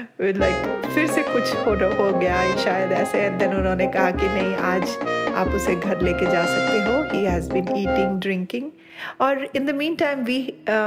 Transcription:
0.39 tuba F1, alto saxophone F3, trumpet G#4, davul low
0.64 alto saxophone G3, euphonium G#3, french horn C4, trumpet A#4, davul high
0.74 davul high
0.83 tuba C2, alto saxophone G#3, trumpet C5, davul high
0.97 davul high
1.08 euphonium G#3, alto saxophone A#3, french horn C4, trumpet C#5, davul high
1.26 tuba F1, alto saxophone C4, trumpet D#5, davul high
1.40 davul high
1.52 euphonium G#3, alto saxophone A#3, french horn C4, trumpet C#5, davul high
1.60 davul high
1.65 alto saxophone C#4, trumpet F5
1.69 tuba C2, alto saxophone C4, trumpet D#5, davul low
1.91 euphonium G#3, french horn C4, davul high
2.09 euphonium G#3, alto saxophone A#3, french horn C4, trumpet C#5, davul high
2.19 davul high
2.27 tuba F1, alto saxophone G#3, trumpet C5, davul low
2.52 alto saxophone G3, euphonium G#3, french horn C4, trumpet A#4, davul high
2.62 davul high
2.70 tuba C2, alto saxophone F3, trumpet G#4, davul high
2.83 davul high
2.96 euphonium G#3, french horn C4, davul high
3.14 tuba F1, davul high
3.27 davul high
3.39 euphonium G#3, french horn C4, davul high
3.49 davul high
3.57 tuba C2, davul low
3.80 euphonium G#3, french horn C4
3.97 euphonium G#3, french horn C4, davul high
4.06 davul high
4.14 tuba A#1, alto saxophone F3, trumpet G#4, davul low
4.40 alto saxophone G3, euphonium A#3, french horn C#4, trumpet A#4, davul high
4.49 davul high
4.58 tuba F2, alto saxophone F3, trumpet C5, davul high
4.70 davul high
4.82 alto saxophone A#3, euphonium A#3, french horn C#4, davul high
4.87 trumpet C#5
5.01 tuba A#1, alto saxophone A#3, trumpet D#5, davul high
5.14 davul high
5.25 euphonium A#3, alto saxophone A#3, french horn C#4, davul high
5.30 trumpet C#5
5.36 davul high
5.43 tuba F2, alto saxophone F3, davul low
5.48 trumpet C5
5.65 euphonium A#3, alto saxophone A#3, french horn C#4, trumpet C#5, davul high
5.83 euphonium A#3, alto saxophone C4, french horn C#4, trumpet D#5, davul high
5.93 davul high
6.00 tuba F1, alto saxophone C4, trumpet F5, davul low
6.14 davul high
6.24 euphonium G#3, french horn C4, davul high
6.34 davul high
6.44 tuba C2, davul high
6.57 davul high
6.65 euphonium G#3, french horn C4, davul high
6.78 davul high
6.85 tuba F1, davul high, davul low
7.09 euphonium G#3, french horn C4, davul high
7.19 davul high
7.29 tuba C2, davul low
7.49 euphonium G#3, french horn C4, davul high
7.59 davul high
7.67 euphonium G#3, french horn C4, davul high
7.77 davul high
7.85 tuba F1, euphonium G#3, french horn C4, alto saxophone C4, trumpet F5, davul low

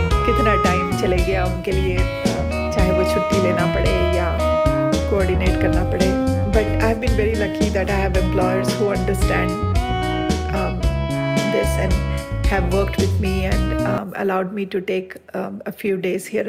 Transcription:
Already playing: tenor saxophone A#4
0.10 fretless electric bass C#2, clean electric guitar E4, tenor saxophone G#4, kick, closed hi-hat
0.25 fretless electric bass B1
0.38 closed hi-hat
0.64 fretless electric bass E2, clean electric guitar C#4, snare, closed hi-hat
0.91 fretless electric bass A#2, tenor saxophone F#4, closed hi-hat
1.06 fretless electric bass C#2
1.17 tenor saxophone E4, clean electric guitar E4, kick, snare, closed hi-hat
1.32 fretless electric bass B1
1.45 closed hi-hat
1.71 fretless electric bass C#2, clean electric guitar C#4, closed hi-hat
1.86 fretless electric bass G#1
1.96 tenor saxophone C#4, clean electric guitar E4, kick, closed hi-hat
2.25 fretless electric bass A#2, snare, closed hi-hat
2.38 fretless electric bass D#2
2.51 tenor saxophone D#4, clean electric guitar F#4, closed hi-hat
2.78 fretless electric bass E2, clean electric guitar D#4, kick, closed hi-hat
2.93 fretless electric bass D#2
3.06 closed hi-hat
3.32 fretless electric bass G#2, clean electric guitar B3, snare, closed hi-hat
3.58 fretless electric bass E3, tenor saxophone E4, closed hi-hat
3.73 fretless electric bass B1
3.85 tenor saxophone E4, clean electric guitar D#5, kick, closed hi-hat
4.00 fretless electric bass D#2
4.13 closed hi-hat
4.38 clean electric guitar B3, tenor saxophone D#4, closed hi-hat
4.65 fretless electric bass C#3, clean electric guitar D#4, kick, closed hi-hat
4.92 fretless electric bass D#2, tenor saxophone C#4, snare, closed hi-hat
5.20 fretless electric bass D#2, clean electric guitar F#4, closed hi-hat
5.34 fretless electric bass D#2
5.46 fretless electric bass G#1, tenor saxophone C4, clean electric guitar D#4, kick, closed hi-hat
5.60 fretless electric bass F#1
5.73 kick, closed hi-hat
6.00 fretless electric bass C2, clean electric guitar C4, snare, closed hi-hat
6.27 fretless electric bass F#2, closed hi-hat
6.41 fretless electric bass G#1
6.53 clean electric guitar D#4, kick, snare, closed hi-hat
6.67 fretless electric bass F#1
6.81 closed hi-hat
7.06 fretless electric bass G#1, clean electric guitar C4, kick, closed hi-hat
7.22 fretless electric bass D#2
7.34 clean electric guitar D#4, snare, closed hi-hat
7.61 fretless electric bass D#2, snare, closed hi-hat
7.88 fretless electric bass C2, clean electric guitar F#4, snare, closed hi-hat
8.14 fretless electric bass B1, tenor saxophone D#4, clean electric guitar D#4, kick, closed hi-hat
8.41 fretless electric bass B2, closed hi-hat
8.68 clean electric guitar B3, snare, closed hi-hat
8.94 fretless electric bass B1, tenor saxophone F#4, snare, closed hi-hat
9.21 clean electric guitar D#4, tenor saxophone G#4, kick, snare, closed hi-hat
9.49 closed hi-hat
9.62 fretless electric bass F#2
9.74 clean electric guitar B3, tenor saxophone F#4, kick, closed hi-hat
9.89 fretless electric bass A#1
10.02 clean electric guitar D#4, closed hi-hat
10.29 fretless electric bass D#2, snare, closed hi-hat
10.54 fretless electric bass B1, tenor saxophone D#4, clean electric guitar F#4, closed hi-hat
10.81 fretless electric bass C#2, tenor saxophone E4, clean electric guitar E4, kick, closed hi-hat
11.09 fretless electric bass C#3, closed hi-hat
11.37 clean electric guitar C#4, snare, closed hi-hat
11.63 fretless electric bass C#2, closed hi-hat
11.88 tenor saxophone C#4, clean electric guitar E4, kick, snare, closed hi-hat
12.17 closed hi-hat
12.31 fretless electric bass G#1
12.44 clean electric guitar C#4, kick, closed hi-hat
12.58 fretless electric bass B1
12.71 clean electric guitar E4, closed hi-hat
12.98 fretless electric bass F#2, snare, closed hi-hat
13.25 fretless electric bass C#2, clean electric guitar F#4, closed hi-hat
13.52 fretless electric bass B1, tenor saxophone D#4, clean electric guitar D#4, kick, closed hi-hat
13.79 fretless electric bass B2, closed hi-hat

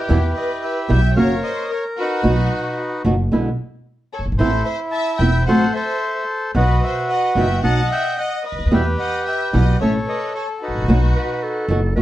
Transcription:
Already playing: bandoneon E4 B4, violin section G4
0.00 bandoneon G4
0.09 upright bass E2, nylon-string guitar B2 E3 G3 B3 E4
0.34 violin section B4, bandoneon D#5
0.62 violin section B4, bandoneon E5
0.88 upright bass B1, nylon-string guitar B2 E3 G3 B3 E4, violin section E5, bandoneon G5
1.15 upright bass F#1, nylon-string guitar C#3 F#3 A#3 C#4 F#4, violin section C#5, bandoneon C#5 F5
1.19 bandoneon A#4
1.43 violin section C5, bandoneon D#5
1.70 violin section A#4, bandoneon C#5
1.98 bandoneon D#4 F#4 B4, violin section F#4
2.23 upright bass B1, nylon-string guitar B2 F#3 B3 D#4 F#4
3.04 upright bass F#1, nylon-string guitar B2 F#3 B3 D#4 F#4
3.32 upright bass B1, nylon-string guitar B2 D3 G#3 B3 E4
4.13 violin section A4, bandoneon C#5
4.19 upright bass F#1
4.26 upright bass G1
4.32 upright bass G#1
4.38 upright bass A1, nylon-string guitar E3 B3 C4 E4, bandoneon E4 C5, violin section A4
4.65 violin section C5, bandoneon E5
4.91 violin section E5, bandoneon A5
5.18 upright bass E1, nylon-string guitar E3 B3 C4 E4, violin section E5, bandoneon G5
5.44 upright bass A1, nylon-string guitar F#3 A3, violin section C5, bandoneon F#5
5.48 nylon-string guitar C4 F#4, bandoneon A4 C5
5.72 bandoneon A4 C5 E5, violin section C5
6.55 upright bass B1, nylon-string guitar B2 F#3 B3 D#4 F#4, bandoneon F#4 B4 D#5, violin section B4
6.83 violin section C5, bandoneon E5
7.09 violin section D#5, bandoneon F#5
7.35 upright bass F#1, nylon-string guitar B2 F#3 B3 D#4 F#4, violin section E5, bandoneon G5
7.62 upright bass B1, nylon-string guitar B2 F#3 B3 D#4 F#4, bandoneon D#5 F#5 A5, violin section F#5
7.91 violin section E5, bandoneon G5
8.18 violin section D#5, bandoneon F#5
8.46 violin section B4, bandoneon D#5
8.52 upright bass C#2
8.59 upright bass D2
8.65 upright bass D#2
8.71 upright bass E2, nylon-string guitar B2 E3 G3 B3 E4, bandoneon G4 B4 E5, violin section B4
8.99 violin section D#5, bandoneon F#5
9.26 violin section E5, bandoneon G5
9.53 upright bass B1, nylon-string guitar B2 E3 G3 B3 E4, violin section D#5, bandoneon F#5
9.80 upright bass A1, nylon-string guitar E3 A3 C#4 E4, bandoneon A4 C#5 E5, violin section C#5
10.07 violin section B4, bandoneon D#5
10.35 violin section A4, bandoneon C#5
10.62 bandoneon D#4 F#4 B4, violin section F#4
10.68 upright bass G#1
10.75 upright bass A1
10.82 upright bass A#1
10.88 upright bass B1, nylon-string guitar B2 F#3 B3 D#4 F#4
11.16 clarinet B4
11.43 clarinet A4
11.68 upright bass F#1, nylon-string guitar B2 F#3 B3 D#4 F#4
11.96 upright bass E2, nylon-string guitar B2 E3 G3 B3 F#4, clarinet B4

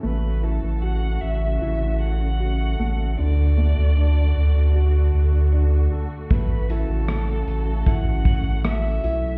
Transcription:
0.03 sub bass A1, string section C#3 A3 F#4, grand piano A3, violin B4
0.42 grand piano E4, violin A4
0.63 sub bass A1
0.82 grand piano F#4, violin F#5
1.21 sub bass A1, violin E5
1.60 sub bass A1, grand piano E4, violin E5
2.00 violin F#5
2.40 grand piano F#4
2.80 sub bass A1, grand piano A3
3.17 sub bass D2, string section D3 F#4, grand piano D3, violin D5
3.57 grand piano A3
3.78 sub bass D2
3.97 grand piano D4
4.37 sub bass D2
4.75 grand piano F#4
5.15 sub bass D2
5.53 grand piano D4
5.92 grand piano A4
6.30 sub bass A1, string section C#3, grand piano A3, violin B4, kick, closed hi-hat
6.70 grand piano E4, violin A4, closed hi-hat
6.89 sub bass A1
7.08 grand piano A3, cross-stick, closed hi-hat
7.47 sub bass A1, closed hi-hat
7.86 sub bass A1, grand piano E4, violin F#5, kick, cross-stick, closed hi-hat
8.25 kick, closed hi-hat
8.64 grand piano A3, violin E5, cross-stick, closed hi-hat
9.03 sub bass B1, grand piano E4, closed hi-hat

